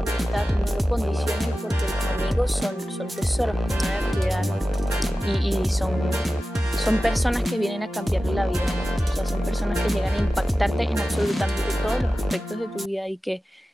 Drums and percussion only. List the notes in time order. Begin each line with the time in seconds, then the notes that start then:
0.06 closed hi-hat, shaker
0.19 snare, closed hi-hat, shaker
0.36 kick, shaker
0.49 kick
0.67 closed hi-hat, shaker
0.80 kick, closed hi-hat, shaker
0.97 shaker
1.28 closed hi-hat, shaker
1.40 snare, closed hi-hat, shaker
1.58 shaker
1.70 kick, closed hi-hat
1.79 closed hi-hat
1.88 closed hi-hat, shaker
2.01 closed hi-hat, shaker
2.18 shaker
2.31 kick, cross-stick, closed hi-hat
2.49 closed hi-hat, shaker
2.62 cross-stick, snare, closed hi-hat, shaker
2.68 cross-stick
2.72 cross-stick
2.79 cross-stick, shaker
2.82 cross-stick
2.88 cross-stick
3.10 closed hi-hat, shaker
3.12 closed hi-hat
3.18 closed hi-hat
3.22 kick, closed hi-hat, shaker
3.28 closed hi-hat
3.33 closed hi-hat
3.39 shaker
3.70 kick, closed hi-hat, shaker
3.83 snare, closed hi-hat, shaker
4.01 shaker
4.13 kick, closed hi-hat
4.22 closed hi-hat
4.31 closed hi-hat, shaker
4.43 closed hi-hat, shaker
4.61 cross-stick, shaker
4.74 cross-stick, closed hi-hat
4.78 closed hi-hat
4.83 closed hi-hat
4.87 closed hi-hat
4.91 cross-stick, closed hi-hat, shaker
4.98 closed hi-hat
5.01 snare, closed hi-hat
5.04 closed hi-hat, shaker
5.21 kick, shaker
5.34 kick
5.52 closed hi-hat, shaker
5.64 kick, closed hi-hat, shaker
5.81 shaker
6.12 closed hi-hat, shaker
6.25 snare, closed hi-hat, shaker
6.43 shaker
6.55 kick, closed hi-hat
6.73 closed hi-hat, shaker
6.86 closed hi-hat, shaker
7.03 shaker
7.16 kick, cross-stick, closed hi-hat
7.33 closed hi-hat, shaker
7.46 cross-stick, snare, closed hi-hat, shaker
7.63 shaker
7.94 closed hi-hat, shaker
8.07 kick, closed hi-hat, shaker
8.24 shaker
8.54 kick, closed hi-hat, shaker
8.67 snare, closed hi-hat, shaker
8.85 shaker
8.98 kick, closed hi-hat
9.07 closed hi-hat
9.16 closed hi-hat, shaker
9.28 closed hi-hat, shaker
9.45 shaker
9.59 cross-stick, closed hi-hat
9.75 closed hi-hat, shaker
9.89 snare, closed hi-hat, shaker
10.06 kick, shaker
10.19 kick
10.36 closed hi-hat, shaker
10.48 kick, closed hi-hat, shaker
10.66 shaker
10.96 closed hi-hat, shaker
11.09 snare, closed hi-hat, shaker
11.14 snare
11.19 snare
11.23 snare, shaker
11.27 snare
11.31 snare
11.34 snare
11.37 kick, snare, closed hi-hat
11.49 closed hi-hat
11.57 closed hi-hat, shaker
11.70 closed hi-hat, shaker
11.88 shaker
12.00 kick, cross-stick
12.18 shaker
12.31 cross-stick, snare, closed hi-hat, shaker
12.48 shaker
12.79 closed hi-hat, shaker